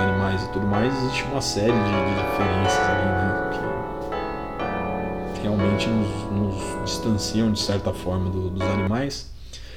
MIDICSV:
0, 0, Header, 1, 2, 480
1, 0, Start_track
1, 0, Tempo, 967742
1, 1320, Time_signature, 3, 2, 24, 8
1, 2288, Tempo, 1001669
1, 4329, End_track
2, 0, Start_track
2, 0, Title_t, "Church bells"
2, 0, Program_c, 0, 14
2, 0, Note_on_c, 0, 59, 56
2, 0, Note_on_c, 0, 71, 75
2, 0, Note_on_c, 0, 78, 99
2, 345, Note_off_c, 0, 78, 0
2, 347, Note_off_c, 0, 71, 0
2, 350, Note_off_c, 0, 59, 0
2, 364, Note_on_c, 0, 76, 81
2, 366, Note_on_c, 0, 62, 43
2, 366, Note_on_c, 0, 64, 53
2, 371, Note_on_c, 0, 68, 57
2, 823, Note_off_c, 0, 62, 0
2, 823, Note_off_c, 0, 64, 0
2, 823, Note_off_c, 0, 76, 0
2, 826, Note_off_c, 0, 68, 0
2, 837, Note_on_c, 0, 62, 51
2, 837, Note_on_c, 0, 74, 94
2, 838, Note_on_c, 0, 64, 59
2, 842, Note_on_c, 0, 68, 68
2, 954, Note_off_c, 0, 68, 0
2, 956, Note_on_c, 0, 73, 100
2, 959, Note_off_c, 0, 64, 0
2, 960, Note_off_c, 0, 74, 0
2, 965, Note_on_c, 0, 64, 63
2, 1075, Note_off_c, 0, 64, 0
2, 1078, Note_off_c, 0, 73, 0
2, 1079, Note_on_c, 0, 74, 93
2, 1085, Note_on_c, 0, 66, 73
2, 1193, Note_on_c, 0, 76, 102
2, 1194, Note_off_c, 0, 66, 0
2, 1200, Note_off_c, 0, 74, 0
2, 1200, Note_on_c, 0, 68, 78
2, 1297, Note_off_c, 0, 62, 0
2, 1311, Note_off_c, 0, 68, 0
2, 1312, Note_on_c, 0, 61, 66
2, 1313, Note_on_c, 0, 78, 118
2, 1316, Note_off_c, 0, 76, 0
2, 1319, Note_on_c, 0, 69, 89
2, 1782, Note_off_c, 0, 61, 0
2, 1800, Note_on_c, 0, 61, 52
2, 1801, Note_on_c, 0, 64, 56
2, 2020, Note_off_c, 0, 78, 0
2, 2023, Note_off_c, 0, 69, 0
2, 2044, Note_on_c, 0, 76, 89
2, 2048, Note_on_c, 0, 68, 62
2, 2269, Note_off_c, 0, 61, 0
2, 2269, Note_off_c, 0, 64, 0
2, 2274, Note_off_c, 0, 68, 0
2, 2279, Note_off_c, 0, 76, 0
2, 2279, Note_on_c, 0, 74, 96
2, 2280, Note_on_c, 0, 54, 61
2, 2282, Note_on_c, 0, 57, 52
2, 2283, Note_on_c, 0, 62, 50
2, 2287, Note_on_c, 0, 66, 65
2, 2743, Note_off_c, 0, 74, 0
2, 2744, Note_off_c, 0, 57, 0
2, 2745, Note_off_c, 0, 62, 0
2, 2747, Note_off_c, 0, 66, 0
2, 2748, Note_off_c, 0, 54, 0
2, 2758, Note_on_c, 0, 73, 93
2, 2759, Note_on_c, 0, 52, 60
2, 2765, Note_on_c, 0, 64, 67
2, 3225, Note_off_c, 0, 73, 0
2, 3229, Note_off_c, 0, 64, 0
2, 3230, Note_off_c, 0, 52, 0
2, 3238, Note_on_c, 0, 71, 58
2, 3241, Note_on_c, 0, 56, 41
2, 3245, Note_on_c, 0, 64, 45
2, 3706, Note_off_c, 0, 56, 0
2, 3717, Note_off_c, 0, 64, 0
2, 3720, Note_on_c, 0, 56, 39
2, 3723, Note_on_c, 0, 64, 41
2, 3945, Note_off_c, 0, 71, 0
2, 4185, Note_off_c, 0, 56, 0
2, 4186, Note_off_c, 0, 64, 0
2, 4200, Note_on_c, 0, 57, 59
2, 4201, Note_on_c, 0, 73, 91
2, 4207, Note_on_c, 0, 64, 70
2, 4329, Note_off_c, 0, 57, 0
2, 4329, Note_off_c, 0, 64, 0
2, 4329, Note_off_c, 0, 73, 0
2, 4329, End_track
0, 0, End_of_file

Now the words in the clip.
animais e tudo mais, existe uma série de, de diferenças ali, né? Que realmente nos, nos distanciam de certa forma do, dos animais.